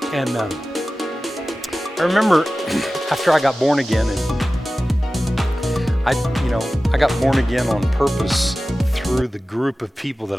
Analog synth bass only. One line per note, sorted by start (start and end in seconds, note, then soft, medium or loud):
4.17 4.27 B1 medium
4.29 4.39 F#1 medium
4.54 4.63 B1 medium
4.78 4.88 B1 medium
5.14 5.25 B1 loud
5.27 5.36 B1 medium
5.63 5.73 B1 medium
5.76 5.85 B1 medium
6.12 6.22 B1 medium
6.25 6.34 B1 medium
6.49 6.58 B1 medium
6.73 6.83 B1 medium
7.09 7.20 B1 medium
7.22 7.32 B1 medium
7.58 7.69 B1 loud
7.71 7.80 B1 medium
8.07 8.17 B1 loud
8.20 8.29 B1 medium
8.44 8.54 B1 medium
8.68 8.78 B1 medium
9.05 9.15 B1 medium
9.17 9.22 B1 medium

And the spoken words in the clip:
And um, I remember after I got born again, and I, you know, I got born again on purpose through the group of people that